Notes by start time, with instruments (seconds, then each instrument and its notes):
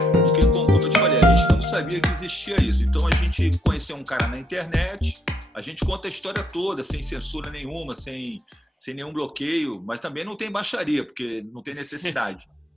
Already playing: nylon-string guitar D#3 A#3 G4 A#4, mandolin C5
0.01 cabasa
0.14 nylon-string guitar A#4, low conga
0.27 cabasa
0.41 analog synth bass A#1, nylon-string guitar A#3, cabasa
0.54 cabasa
0.68 analog synth bass G2, nylon-string guitar G4
0.81 cabasa
0.95 nylon-string guitar A#3, mandolin D#5, finger snap, cabasa
1.09 cabasa
1.22 analog synth bass A#1, nylon-string guitar G4, mandolin F5, low conga
1.36 cabasa
1.49 analog synth bass C2, kick, cabasa
1.63 cabasa
1.67 cabasa
1.72 cabasa
1.90 cabasa
2.04 finger snap, kick, cabasa
2.45 cabasa
2.58 analog synth bass C2, kick, cabasa
2.71 cabasa
2.99 cabasa
3.12 finger snap, kick, cabasa
3.26 cabasa
3.39 analog synth bass F2
3.52 cabasa
3.66 analog synth bass C2, kick, cabasa
3.79 cabasa
4.06 cabasa
4.20 finger snap, kick, cabasa
4.33 cabasa
4.60 cabasa
4.74 analog synth bass G1, kick, cabasa
4.88 cabasa
5.01 analog synth bass D#2
5.15 cabasa
5.28 finger snap, kick, cabasa
5.41 cabasa
5.68 cabasa
5.82 analog synth bass F1, kick, cabasa
5.95 cabasa
6.22 cabasa
6.36 finger snap, kick, cabasa
6.50 cabasa
6.76 cabasa
6.90 analog synth bass F1, kick, cabasa
7.04 cabasa
7.31 cabasa
7.44 finger snap, kick, cabasa
7.58 cabasa
7.71 analog synth bass A1
7.85 cabasa
7.87 cabasa
7.89 cabasa
7.91 cabasa
7.94 cabasa
7.95 cabasa
7.98 analog synth bass F1, kick, cabasa
8.11 cabasa
8.38 cabasa
8.52 finger snap, kick, cabasa
8.66 cabasa
8.93 cabasa
9.06 analog synth bass C2, kick, cabasa
9.20 cabasa
9.33 analog synth bass A1
9.47 cabasa
9.60 finger snap, kick, cabasa
9.74 cabasa
10.01 cabasa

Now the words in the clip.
porque como eu te falei, a gente não sabia que existia isso. Então a gente conheceu um cara na internet, a gente conta a história toda, sem censura nenhuma, sem, sem nenhum bloqueio, mas também não tem baixaria, porque não tem necessidade.